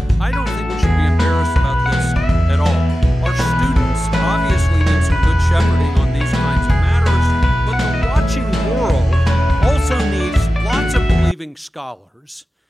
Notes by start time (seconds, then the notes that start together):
Already playing: A4 D5 F#5
0.09 A1 A2, kick, closed hi-hat
0.33 B4, closed hi-hat
0.45 D3 A3 D4 F#4 A4, snare, closed hi-hat
0.69 D4 F#4, snare
0.83 E2 E4 G#4 A4 B4 F#5, kick, crash
1.03 G#4, ride
1.11 E5
1.19 E3 G#3 B3 E4 G#4 B4, snare, ride
1.43 B3 E4, ride
1.55 B1 B2 E4 G#4 B4, kick, ride
1.79 ride
1.86 F#5
1.92 E3 G#3 B3 E4 G#4 B4, snare, ride
2.15 B3 E4 E5, kick, ride
2.28 E2 E4 G#4 B4, kick, ride
2.52 ride
2.65 E3 G#3 B3 E4 G#4 B4, snare, ride
2.89 B3 E4, ride
3.02 B1 B2 E4 G#4 B4, kick, ride
3.26 C#5, ride
3.38 E3 G#3 B3 E4 G#4 B4, snare, ride
3.63 kick, ride
3.75 A1 A2 E4 G#4 A4 B4 C#5 E5, kick, ride
3.96 A4, ride
4.02 C#5
4.12 E3 A3 C#4 E4 A4 B4 C#5, snare, ride
4.37 ride
4.49 E1 G#2 E4 A4 C#5, kick, ride
4.73 ride
4.81 C#5
4.86 F#2 E4 A4 C#5, snare, ride
5.10 B4, kick, ride
5.23 E1 E2 E4 G#4 B4, kick, ride
5.47 ride
5.59 E3 G#3 B3 E4 G#4 A4 B4 C#5 E5, snare, ride
5.79 G#4
5.83 B3 E4 B4, ride
5.96 B1 B2 E4 G#4 B4, kick, ride
6.20 C#5, ride
6.32 E3 G#3 B3 E4 G#4 B4, snare, ride
6.56 B3 E4, kick, ride
6.69 E1 E2 E4 G#4 B4, kick, ride
6.93 ride
7.05 E3 G#3 B3 E4 G#4 B4, snare, ride
7.29 ride
7.42 B1 B2 E4 G#4 B4, kick, ride
7.66 ride
7.73 F#5
7.79 E3 G#3 B3 E4 G#4 B4, snare, ride
7.94 D#5
8.03 B3 E4 E5, kick, ride
8.16 A1 A2 E4 G#4 A4 B4 C#5 E5, kick, ride
8.36 A4, ride
8.42 C#5
8.53 E3 A3 C#4 E4 A4 C#5, snare, ride
8.76 ride
8.89 E1 E2 E4 A4 C#5, kick, ride
9.13 C#5, ride
9.25 E3 A3 C#4 E4 A4 B4 C#5, snare, ride
9.49 C#4 E4, kick, ride
9.62 D2 D3 F#4 A4 D5 E5, kick, ride
9.87 F#5, ride
9.91 C#5
9.98 D3 A3 D4 F#4 A4 D5, snare, ride
10.20 D5, ride
10.34 A1 A2 F#4 A4 D5 E5, kick, ride
10.56 D5, ride
10.70 D3 A3 F#4 A4 F#5, snare, ride
10.74 D4 F#4 D5
10.94 F#4 E5, kick, ride
10.98 D4
11.08 E2 G#4 A4 B4 E5 F#5, kick, ride
11.29 G#4